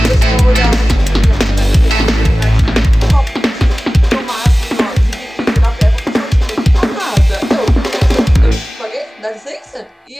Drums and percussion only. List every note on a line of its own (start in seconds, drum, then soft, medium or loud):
0.05 snare loud
0.05 closed hi-hat medium
0.05 ride medium
0.13 kick loud
0.13 ride soft
0.22 closed hi-hat medium
0.22 ride medium
0.39 kick loud
0.39 closed hi-hat medium
0.39 ride medium
0.55 closed hi-hat medium
0.55 ride medium
0.64 snare soft
0.64 ride soft
0.72 snare loud
0.72 closed hi-hat medium
0.72 ride medium
0.90 kick medium
0.90 snare soft
0.90 snare medium
0.90 closed hi-hat medium
0.90 ride medium
0.98 snare soft
1.06 closed hi-hat medium
1.06 ride medium
1.15 snare medium
1.24 kick loud
1.24 closed hi-hat medium
1.24 ride medium
1.32 snare medium
1.40 snare loud
1.40 closed hi-hat medium
1.40 ride medium
1.49 snare soft
1.57 closed hi-hat medium
1.57 open hi-hat medium
1.74 kick loud
1.74 closed hi-hat medium
1.74 ride medium
1.91 closed hi-hat medium
1.91 ride medium
1.99 snare soft
1.99 ride soft
2.08 snare loud
2.08 closed hi-hat medium
2.08 ride medium
2.16 snare soft
2.25 kick medium
2.25 closed hi-hat medium
2.25 ride medium
2.42 closed hi-hat medium
2.42 ride medium
2.59 kick medium
2.59 closed hi-hat medium
2.59 ride medium
2.68 snare soft
2.76 snare loud
2.76 closed hi-hat medium
2.76 ride medium
2.85 kick loud
2.85 ride soft
2.93 closed hi-hat medium
2.93 ride medium
3.01 snare medium
3.01 ride medium
3.10 kick loud
3.10 closed hi-hat medium
3.10 ride medium
3.27 closed hi-hat medium
3.27 ride medium
3.35 snare soft
3.35 ride soft
3.44 snare loud
3.44 closed hi-hat medium
3.44 ride loud
3.61 kick medium
3.61 snare soft
3.61 snare medium
3.61 closed hi-hat medium
3.61 ride medium
3.70 snare medium
3.78 closed hi-hat medium
3.78 ride medium
3.86 snare soft
3.95 kick loud
3.95 closed hi-hat medium
3.95 ride medium
4.03 snare medium
4.11 snare loud
4.11 closed hi-hat medium
4.11 ride medium
4.20 snare soft
4.28 closed hi-hat medium
4.28 open hi-hat medium
4.46 kick loud
4.46 closed hi-hat medium
4.46 ride medium
4.63 closed hi-hat medium
4.63 ride medium
4.71 snare soft
4.71 ride soft
4.79 snare loud
4.79 closed hi-hat medium
4.79 ride medium
4.88 snare soft
4.96 kick medium
4.96 closed hi-hat medium
4.96 ride medium
5.13 closed hi-hat medium
5.13 ride medium
5.30 closed hi-hat medium
5.39 snare soft
5.47 snare loud
5.47 closed hi-hat medium
5.47 ride medium
5.56 kick loud
5.56 ride soft
5.64 closed hi-hat medium
5.64 ride medium
5.81 kick loud
5.81 closed hi-hat loud
5.81 ride medium
5.98 closed hi-hat medium
5.98 ride medium
6.07 snare soft
6.07 ride soft
6.15 snare loud
6.15 ride medium
6.31 kick medium
6.31 closed hi-hat medium
6.31 ride medium
6.41 snare soft
6.49 closed hi-hat loud
6.49 ride medium
6.58 snare soft
6.66 kick loud
6.66 ride medium
6.74 snare medium
6.83 snare loud
6.83 ride medium
6.91 snare soft
7.00 closed hi-hat medium
7.00 open hi-hat medium
7.17 kick loud
7.17 ride medium
7.34 closed hi-hat medium
7.34 ride medium
7.42 snare soft
7.42 ride soft
7.50 snare loud
7.50 ride medium
7.60 snare soft
7.67 kick medium
7.67 snare medium
7.67 ride medium
7.76 snare soft
7.85 snare loud
7.85 ride medium
7.93 snare loud
7.93 ride medium
8.01 kick medium
8.01 snare loud
8.01 ride medium
8.10 snare medium
8.10 snare soft
8.10 ride medium
8.14 snare medium
8.14 ride medium
8.19 snare loud
8.19 ride medium
8.27 kick loud
8.27 ride soft
8.35 kick loud
8.35 crash medium